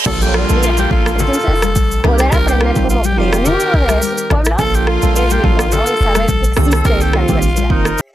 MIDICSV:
0, 0, Header, 1, 7, 480
1, 0, Start_track
1, 0, Key_signature, -2, "major"
1, 0, Tempo, 566038
1, 51, Time_signature, 4, 2, 24, 8
1, 6792, End_track
2, 0, Start_track
2, 0, Title_t, "Alto saxophone"
2, 0, Program_c, 0, 65
2, 58, Note_on_c, 0, 69, 116
2, 191, Note_on_c, 0, 67, 101
2, 203, Note_off_c, 0, 69, 0
2, 298, Note_on_c, 0, 65, 92
2, 311, Note_off_c, 0, 67, 0
2, 534, Note_off_c, 0, 65, 0
2, 539, Note_on_c, 0, 65, 99
2, 658, Note_off_c, 0, 65, 0
2, 671, Note_on_c, 0, 67, 91
2, 767, Note_off_c, 0, 67, 0
2, 780, Note_on_c, 0, 65, 88
2, 1020, Note_on_c, 0, 69, 98
2, 1033, Note_off_c, 0, 65, 0
2, 1735, Note_off_c, 0, 69, 0
2, 1980, Note_on_c, 0, 70, 124
2, 2112, Note_on_c, 0, 67, 106
2, 2124, Note_off_c, 0, 70, 0
2, 2219, Note_on_c, 0, 65, 91
2, 2232, Note_off_c, 0, 67, 0
2, 2455, Note_off_c, 0, 65, 0
2, 2460, Note_on_c, 0, 65, 90
2, 2591, Note_on_c, 0, 67, 93
2, 2604, Note_off_c, 0, 65, 0
2, 2700, Note_on_c, 0, 65, 90
2, 2712, Note_off_c, 0, 67, 0
2, 2939, Note_on_c, 0, 70, 102
2, 2952, Note_off_c, 0, 65, 0
2, 3655, Note_off_c, 0, 70, 0
2, 3900, Note_on_c, 0, 69, 121
2, 4031, Note_on_c, 0, 67, 102
2, 4044, Note_off_c, 0, 69, 0
2, 4139, Note_on_c, 0, 65, 95
2, 4152, Note_off_c, 0, 67, 0
2, 4373, Note_off_c, 0, 65, 0
2, 4378, Note_on_c, 0, 65, 96
2, 4510, Note_on_c, 0, 67, 93
2, 4523, Note_off_c, 0, 65, 0
2, 4619, Note_on_c, 0, 65, 91
2, 4631, Note_off_c, 0, 67, 0
2, 4857, Note_on_c, 0, 69, 102
2, 4870, Note_off_c, 0, 65, 0
2, 5574, Note_off_c, 0, 69, 0
2, 5818, Note_on_c, 0, 70, 125
2, 5951, Note_on_c, 0, 67, 106
2, 5964, Note_off_c, 0, 70, 0
2, 6059, Note_on_c, 0, 65, 107
2, 6072, Note_off_c, 0, 67, 0
2, 6539, Note_on_c, 0, 63, 90
2, 6552, Note_off_c, 0, 65, 0
2, 6792, Note_off_c, 0, 63, 0
2, 6792, End_track
3, 0, Start_track
3, 0, Title_t, "Horn section"
3, 0, Program_c, 1, 61
3, 51, Note_on_c, 1, 50, 91
3, 51, Note_on_c, 1, 58, 92
3, 51, Note_on_c, 1, 65, 100
3, 1462, Note_off_c, 1, 50, 0
3, 1462, Note_off_c, 1, 58, 0
3, 1462, Note_off_c, 1, 65, 0
3, 1730, Note_on_c, 1, 51, 84
3, 1730, Note_on_c, 1, 67, 90
3, 1731, Note_on_c, 1, 60, 80
3, 2436, Note_off_c, 1, 51, 0
3, 2436, Note_off_c, 1, 60, 0
3, 2436, Note_off_c, 1, 67, 0
3, 2692, Note_on_c, 1, 51, 80
3, 2692, Note_on_c, 1, 60, 80
3, 2692, Note_on_c, 1, 67, 91
3, 3632, Note_off_c, 1, 51, 0
3, 3632, Note_off_c, 1, 60, 0
3, 3632, Note_off_c, 1, 67, 0
3, 3891, Note_on_c, 1, 50, 89
3, 3891, Note_on_c, 1, 58, 89
3, 3891, Note_on_c, 1, 65, 100
3, 5302, Note_off_c, 1, 50, 0
3, 5302, Note_off_c, 1, 58, 0
3, 5302, Note_off_c, 1, 65, 0
3, 5570, Note_on_c, 1, 51, 81
3, 5570, Note_on_c, 1, 60, 81
3, 5570, Note_on_c, 1, 69, 96
3, 6276, Note_off_c, 1, 51, 0
3, 6276, Note_off_c, 1, 60, 0
3, 6276, Note_off_c, 1, 69, 0
3, 6530, Note_on_c, 1, 63, 82
3, 6530, Note_on_c, 1, 70, 98
3, 6531, Note_on_c, 1, 53, 84
3, 6792, Note_off_c, 1, 53, 0
3, 6792, Note_off_c, 1, 63, 0
3, 6792, Note_off_c, 1, 70, 0
3, 6792, End_track
4, 0, Start_track
4, 0, Title_t, "Tine electric piano"
4, 0, Program_c, 2, 4
4, 49, Note_on_c, 2, 53, 95
4, 50, Note_on_c, 2, 58, 84
4, 52, Note_on_c, 2, 62, 88
4, 53, Note_on_c, 2, 69, 97
4, 390, Note_off_c, 2, 53, 0
4, 391, Note_off_c, 2, 58, 0
4, 392, Note_off_c, 2, 62, 0
4, 392, Note_off_c, 2, 69, 0
4, 421, Note_on_c, 2, 53, 81
4, 422, Note_on_c, 2, 58, 70
4, 424, Note_on_c, 2, 62, 68
4, 425, Note_on_c, 2, 69, 83
4, 578, Note_off_c, 2, 53, 0
4, 579, Note_off_c, 2, 58, 0
4, 580, Note_off_c, 2, 62, 0
4, 581, Note_off_c, 2, 69, 0
4, 768, Note_on_c, 2, 53, 76
4, 770, Note_on_c, 2, 58, 71
4, 772, Note_on_c, 2, 62, 70
4, 773, Note_on_c, 2, 69, 86
4, 941, Note_off_c, 2, 53, 0
4, 942, Note_off_c, 2, 58, 0
4, 943, Note_off_c, 2, 62, 0
4, 944, Note_off_c, 2, 69, 0
4, 1729, Note_on_c, 2, 55, 79
4, 1730, Note_on_c, 2, 60, 75
4, 1732, Note_on_c, 2, 63, 75
4, 1734, Note_on_c, 2, 70, 84
4, 1901, Note_off_c, 2, 55, 0
4, 1902, Note_off_c, 2, 60, 0
4, 1903, Note_off_c, 2, 63, 0
4, 1904, Note_off_c, 2, 70, 0
4, 1968, Note_on_c, 2, 55, 88
4, 1969, Note_on_c, 2, 60, 87
4, 1971, Note_on_c, 2, 63, 87
4, 1973, Note_on_c, 2, 70, 106
4, 2310, Note_off_c, 2, 55, 0
4, 2310, Note_off_c, 2, 60, 0
4, 2311, Note_off_c, 2, 63, 0
4, 2312, Note_off_c, 2, 70, 0
4, 2340, Note_on_c, 2, 55, 78
4, 2342, Note_on_c, 2, 60, 69
4, 2344, Note_on_c, 2, 63, 72
4, 2345, Note_on_c, 2, 70, 84
4, 2498, Note_off_c, 2, 55, 0
4, 2499, Note_off_c, 2, 60, 0
4, 2500, Note_off_c, 2, 63, 0
4, 2501, Note_off_c, 2, 70, 0
4, 2688, Note_on_c, 2, 53, 78
4, 2690, Note_on_c, 2, 60, 70
4, 2692, Note_on_c, 2, 63, 72
4, 2693, Note_on_c, 2, 70, 86
4, 2861, Note_off_c, 2, 53, 0
4, 2862, Note_off_c, 2, 60, 0
4, 2863, Note_off_c, 2, 63, 0
4, 2864, Note_off_c, 2, 70, 0
4, 3888, Note_on_c, 2, 53, 91
4, 3890, Note_on_c, 2, 58, 85
4, 3891, Note_on_c, 2, 62, 83
4, 3894, Note_on_c, 2, 69, 103
4, 4230, Note_off_c, 2, 53, 0
4, 4231, Note_off_c, 2, 58, 0
4, 4231, Note_off_c, 2, 62, 0
4, 4232, Note_off_c, 2, 69, 0
4, 4260, Note_on_c, 2, 53, 83
4, 4262, Note_on_c, 2, 58, 72
4, 4263, Note_on_c, 2, 62, 74
4, 4265, Note_on_c, 2, 69, 91
4, 4418, Note_off_c, 2, 53, 0
4, 4419, Note_off_c, 2, 58, 0
4, 4420, Note_off_c, 2, 62, 0
4, 4420, Note_off_c, 2, 69, 0
4, 4608, Note_on_c, 2, 53, 80
4, 4610, Note_on_c, 2, 58, 71
4, 4611, Note_on_c, 2, 62, 72
4, 4613, Note_on_c, 2, 69, 87
4, 4781, Note_off_c, 2, 53, 0
4, 4782, Note_off_c, 2, 58, 0
4, 4783, Note_off_c, 2, 62, 0
4, 4784, Note_off_c, 2, 69, 0
4, 5568, Note_on_c, 2, 51, 80
4, 5570, Note_on_c, 2, 58, 74
4, 5572, Note_on_c, 2, 60, 71
4, 5573, Note_on_c, 2, 67, 91
4, 5741, Note_off_c, 2, 51, 0
4, 5742, Note_off_c, 2, 58, 0
4, 5743, Note_off_c, 2, 60, 0
4, 5744, Note_off_c, 2, 67, 0
4, 5807, Note_on_c, 2, 51, 91
4, 5809, Note_on_c, 2, 58, 86
4, 5811, Note_on_c, 2, 60, 85
4, 5813, Note_on_c, 2, 67, 106
4, 6149, Note_off_c, 2, 51, 0
4, 6150, Note_off_c, 2, 58, 0
4, 6151, Note_off_c, 2, 60, 0
4, 6152, Note_off_c, 2, 67, 0
4, 6179, Note_on_c, 2, 51, 80
4, 6181, Note_on_c, 2, 58, 72
4, 6183, Note_on_c, 2, 60, 73
4, 6185, Note_on_c, 2, 67, 87
4, 6338, Note_off_c, 2, 51, 0
4, 6339, Note_off_c, 2, 58, 0
4, 6339, Note_off_c, 2, 60, 0
4, 6340, Note_off_c, 2, 67, 0
4, 6527, Note_on_c, 2, 51, 76
4, 6529, Note_on_c, 2, 58, 72
4, 6531, Note_on_c, 2, 60, 73
4, 6533, Note_on_c, 2, 65, 88
4, 6701, Note_off_c, 2, 51, 0
4, 6702, Note_off_c, 2, 58, 0
4, 6702, Note_off_c, 2, 60, 0
4, 6703, Note_off_c, 2, 65, 0
4, 6792, End_track
5, 0, Start_track
5, 0, Title_t, "808-style bass"
5, 0, Program_c, 3, 38
5, 50, Note_on_c, 3, 34, 110
5, 377, Note_off_c, 3, 34, 0
5, 422, Note_on_c, 3, 34, 95
5, 728, Note_off_c, 3, 34, 0
5, 771, Note_on_c, 3, 33, 95
5, 1097, Note_off_c, 3, 33, 0
5, 1251, Note_on_c, 3, 29, 88
5, 1490, Note_on_c, 3, 34, 94
5, 1503, Note_off_c, 3, 29, 0
5, 1701, Note_off_c, 3, 34, 0
5, 1731, Note_on_c, 3, 36, 97
5, 1942, Note_off_c, 3, 36, 0
5, 1970, Note_on_c, 3, 36, 114
5, 2297, Note_off_c, 3, 36, 0
5, 2342, Note_on_c, 3, 34, 80
5, 2691, Note_on_c, 3, 29, 108
5, 2704, Note_off_c, 3, 34, 0
5, 3018, Note_off_c, 3, 29, 0
5, 3170, Note_on_c, 3, 36, 99
5, 3381, Note_off_c, 3, 36, 0
5, 3651, Note_on_c, 3, 33, 90
5, 3862, Note_off_c, 3, 33, 0
5, 3890, Note_on_c, 3, 34, 113
5, 4217, Note_off_c, 3, 34, 0
5, 4263, Note_on_c, 3, 34, 100
5, 4569, Note_off_c, 3, 34, 0
5, 4611, Note_on_c, 3, 33, 93
5, 4937, Note_off_c, 3, 33, 0
5, 5091, Note_on_c, 3, 29, 97
5, 5302, Note_off_c, 3, 29, 0
5, 5330, Note_on_c, 3, 34, 101
5, 5541, Note_off_c, 3, 34, 0
5, 5571, Note_on_c, 3, 36, 106
5, 5782, Note_off_c, 3, 36, 0
5, 5809, Note_on_c, 3, 36, 109
5, 6137, Note_off_c, 3, 36, 0
5, 6182, Note_on_c, 3, 34, 94
5, 6530, Note_on_c, 3, 29, 95
5, 6543, Note_off_c, 3, 34, 0
5, 6741, Note_off_c, 3, 29, 0
5, 6792, End_track
6, 0, Start_track
6, 0, Title_t, "Downlifter"
6, 0, Program_c, 4, 103
6, 50, Note_on_c, 4, 60, 86
6, 3890, Note_off_c, 4, 60, 0
6, 6792, End_track
7, 0, Start_track
7, 0, Title_t, "Drums"
7, 50, Note_on_c, 9, 36, 125
7, 51, Note_on_c, 9, 49, 102
7, 51, Note_on_c, 9, 82, 74
7, 52, Note_on_c, 9, 37, 96
7, 52, Note_on_c, 9, 64, 76
7, 135, Note_off_c, 9, 36, 0
7, 135, Note_off_c, 9, 49, 0
7, 135, Note_off_c, 9, 82, 0
7, 136, Note_off_c, 9, 64, 0
7, 137, Note_off_c, 9, 37, 0
7, 183, Note_on_c, 9, 82, 57
7, 268, Note_off_c, 9, 82, 0
7, 290, Note_on_c, 9, 37, 98
7, 375, Note_off_c, 9, 37, 0
7, 418, Note_on_c, 9, 82, 46
7, 429, Note_on_c, 9, 63, 73
7, 503, Note_off_c, 9, 82, 0
7, 513, Note_off_c, 9, 63, 0
7, 535, Note_on_c, 9, 82, 84
7, 620, Note_off_c, 9, 82, 0
7, 656, Note_on_c, 9, 82, 58
7, 666, Note_on_c, 9, 63, 77
7, 741, Note_off_c, 9, 82, 0
7, 751, Note_off_c, 9, 63, 0
7, 770, Note_on_c, 9, 36, 111
7, 855, Note_off_c, 9, 36, 0
7, 900, Note_on_c, 9, 37, 99
7, 909, Note_on_c, 9, 82, 53
7, 985, Note_off_c, 9, 37, 0
7, 994, Note_off_c, 9, 82, 0
7, 1009, Note_on_c, 9, 82, 59
7, 1019, Note_on_c, 9, 64, 84
7, 1094, Note_off_c, 9, 82, 0
7, 1104, Note_off_c, 9, 64, 0
7, 1134, Note_on_c, 9, 82, 57
7, 1218, Note_off_c, 9, 82, 0
7, 1377, Note_on_c, 9, 37, 96
7, 1379, Note_on_c, 9, 82, 64
7, 1387, Note_on_c, 9, 63, 84
7, 1461, Note_off_c, 9, 37, 0
7, 1464, Note_off_c, 9, 82, 0
7, 1472, Note_off_c, 9, 63, 0
7, 1490, Note_on_c, 9, 36, 101
7, 1490, Note_on_c, 9, 82, 93
7, 1497, Note_on_c, 9, 63, 73
7, 1575, Note_off_c, 9, 36, 0
7, 1575, Note_off_c, 9, 82, 0
7, 1582, Note_off_c, 9, 63, 0
7, 1622, Note_on_c, 9, 82, 59
7, 1707, Note_off_c, 9, 82, 0
7, 1729, Note_on_c, 9, 37, 85
7, 1734, Note_on_c, 9, 64, 94
7, 1814, Note_off_c, 9, 37, 0
7, 1819, Note_off_c, 9, 64, 0
7, 1854, Note_on_c, 9, 82, 63
7, 1866, Note_on_c, 9, 37, 98
7, 1939, Note_off_c, 9, 82, 0
7, 1951, Note_off_c, 9, 37, 0
7, 1970, Note_on_c, 9, 36, 115
7, 1970, Note_on_c, 9, 82, 75
7, 1971, Note_on_c, 9, 64, 77
7, 1972, Note_on_c, 9, 37, 95
7, 2055, Note_off_c, 9, 36, 0
7, 2055, Note_off_c, 9, 82, 0
7, 2056, Note_off_c, 9, 37, 0
7, 2056, Note_off_c, 9, 64, 0
7, 2103, Note_on_c, 9, 82, 54
7, 2188, Note_off_c, 9, 82, 0
7, 2210, Note_on_c, 9, 37, 99
7, 2295, Note_off_c, 9, 37, 0
7, 2338, Note_on_c, 9, 82, 45
7, 2342, Note_on_c, 9, 36, 93
7, 2348, Note_on_c, 9, 63, 68
7, 2423, Note_off_c, 9, 82, 0
7, 2427, Note_off_c, 9, 36, 0
7, 2433, Note_off_c, 9, 63, 0
7, 2455, Note_on_c, 9, 82, 76
7, 2540, Note_off_c, 9, 82, 0
7, 2576, Note_on_c, 9, 82, 56
7, 2585, Note_on_c, 9, 63, 80
7, 2661, Note_off_c, 9, 82, 0
7, 2670, Note_off_c, 9, 63, 0
7, 2820, Note_on_c, 9, 37, 101
7, 2830, Note_on_c, 9, 82, 57
7, 2905, Note_off_c, 9, 37, 0
7, 2914, Note_off_c, 9, 82, 0
7, 2929, Note_on_c, 9, 82, 65
7, 2939, Note_on_c, 9, 64, 82
7, 3014, Note_off_c, 9, 82, 0
7, 3024, Note_off_c, 9, 64, 0
7, 3054, Note_on_c, 9, 82, 57
7, 3138, Note_off_c, 9, 82, 0
7, 3170, Note_on_c, 9, 36, 91
7, 3255, Note_off_c, 9, 36, 0
7, 3297, Note_on_c, 9, 37, 96
7, 3299, Note_on_c, 9, 82, 64
7, 3308, Note_on_c, 9, 63, 84
7, 3382, Note_off_c, 9, 37, 0
7, 3384, Note_off_c, 9, 82, 0
7, 3392, Note_off_c, 9, 63, 0
7, 3410, Note_on_c, 9, 82, 91
7, 3418, Note_on_c, 9, 63, 73
7, 3495, Note_off_c, 9, 82, 0
7, 3503, Note_off_c, 9, 63, 0
7, 3543, Note_on_c, 9, 82, 55
7, 3628, Note_off_c, 9, 82, 0
7, 3649, Note_on_c, 9, 37, 86
7, 3656, Note_on_c, 9, 64, 91
7, 3734, Note_off_c, 9, 37, 0
7, 3740, Note_off_c, 9, 64, 0
7, 3774, Note_on_c, 9, 82, 64
7, 3786, Note_on_c, 9, 37, 96
7, 3859, Note_off_c, 9, 82, 0
7, 3871, Note_off_c, 9, 37, 0
7, 3891, Note_on_c, 9, 36, 125
7, 3891, Note_on_c, 9, 82, 76
7, 3892, Note_on_c, 9, 37, 97
7, 3892, Note_on_c, 9, 64, 76
7, 3975, Note_off_c, 9, 36, 0
7, 3975, Note_off_c, 9, 82, 0
7, 3977, Note_off_c, 9, 37, 0
7, 3977, Note_off_c, 9, 64, 0
7, 4024, Note_on_c, 9, 82, 57
7, 4108, Note_off_c, 9, 82, 0
7, 4131, Note_on_c, 9, 37, 94
7, 4215, Note_off_c, 9, 37, 0
7, 4258, Note_on_c, 9, 82, 45
7, 4269, Note_on_c, 9, 63, 72
7, 4343, Note_off_c, 9, 82, 0
7, 4354, Note_off_c, 9, 63, 0
7, 4376, Note_on_c, 9, 82, 80
7, 4461, Note_off_c, 9, 82, 0
7, 4496, Note_on_c, 9, 82, 59
7, 4505, Note_on_c, 9, 63, 81
7, 4581, Note_off_c, 9, 82, 0
7, 4590, Note_off_c, 9, 63, 0
7, 4610, Note_on_c, 9, 36, 108
7, 4695, Note_off_c, 9, 36, 0
7, 4740, Note_on_c, 9, 37, 96
7, 4749, Note_on_c, 9, 82, 56
7, 4825, Note_off_c, 9, 37, 0
7, 4834, Note_off_c, 9, 82, 0
7, 4848, Note_on_c, 9, 82, 62
7, 4859, Note_on_c, 9, 64, 82
7, 4933, Note_off_c, 9, 82, 0
7, 4944, Note_off_c, 9, 64, 0
7, 4973, Note_on_c, 9, 82, 58
7, 5058, Note_off_c, 9, 82, 0
7, 5216, Note_on_c, 9, 37, 97
7, 5218, Note_on_c, 9, 82, 60
7, 5227, Note_on_c, 9, 63, 88
7, 5301, Note_off_c, 9, 37, 0
7, 5303, Note_off_c, 9, 82, 0
7, 5312, Note_off_c, 9, 63, 0
7, 5328, Note_on_c, 9, 82, 89
7, 5330, Note_on_c, 9, 36, 97
7, 5337, Note_on_c, 9, 63, 74
7, 5413, Note_off_c, 9, 82, 0
7, 5414, Note_off_c, 9, 36, 0
7, 5422, Note_off_c, 9, 63, 0
7, 5461, Note_on_c, 9, 82, 55
7, 5546, Note_off_c, 9, 82, 0
7, 5568, Note_on_c, 9, 37, 88
7, 5575, Note_on_c, 9, 64, 88
7, 5652, Note_off_c, 9, 37, 0
7, 5659, Note_off_c, 9, 64, 0
7, 5693, Note_on_c, 9, 82, 65
7, 5705, Note_on_c, 9, 37, 98
7, 5777, Note_off_c, 9, 82, 0
7, 5789, Note_off_c, 9, 37, 0
7, 5809, Note_on_c, 9, 36, 124
7, 5809, Note_on_c, 9, 82, 72
7, 5810, Note_on_c, 9, 37, 96
7, 5811, Note_on_c, 9, 64, 73
7, 5894, Note_off_c, 9, 36, 0
7, 5894, Note_off_c, 9, 82, 0
7, 5895, Note_off_c, 9, 37, 0
7, 5896, Note_off_c, 9, 64, 0
7, 5942, Note_on_c, 9, 82, 56
7, 6027, Note_off_c, 9, 82, 0
7, 6049, Note_on_c, 9, 37, 102
7, 6134, Note_off_c, 9, 37, 0
7, 6177, Note_on_c, 9, 82, 49
7, 6181, Note_on_c, 9, 36, 97
7, 6187, Note_on_c, 9, 63, 73
7, 6262, Note_off_c, 9, 82, 0
7, 6266, Note_off_c, 9, 36, 0
7, 6272, Note_off_c, 9, 63, 0
7, 6295, Note_on_c, 9, 82, 79
7, 6379, Note_off_c, 9, 82, 0
7, 6415, Note_on_c, 9, 82, 55
7, 6425, Note_on_c, 9, 63, 77
7, 6500, Note_off_c, 9, 82, 0
7, 6509, Note_off_c, 9, 63, 0
7, 6530, Note_on_c, 9, 36, 111
7, 6615, Note_off_c, 9, 36, 0
7, 6659, Note_on_c, 9, 37, 103
7, 6668, Note_on_c, 9, 82, 55
7, 6744, Note_off_c, 9, 37, 0
7, 6753, Note_off_c, 9, 82, 0
7, 6792, End_track
0, 0, End_of_file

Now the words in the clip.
cosmogonía. Entonces, poder aprender como de uno de esos pueblos es lindo, ¿no? Y saber que existe esta diversidad.